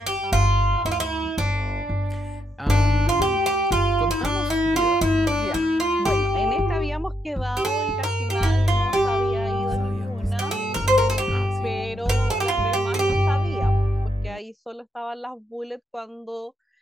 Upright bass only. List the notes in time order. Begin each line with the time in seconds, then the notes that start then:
Already playing: G1
0.32 G1
0.85 D2
1.38 G1
1.89 G1
2.66 G1
3.19 D2
3.71 G1
4.23 G1
5.01 G1
5.54 D2
6.06 G1
6.58 G1
7.36 G1
7.88 G2
8.41 G1
8.93 G1
9.71 G1
10.23 G2
10.76 G1
11.28 G1
12.06 G1
12.58 G2
13.10 G1
13.62 G1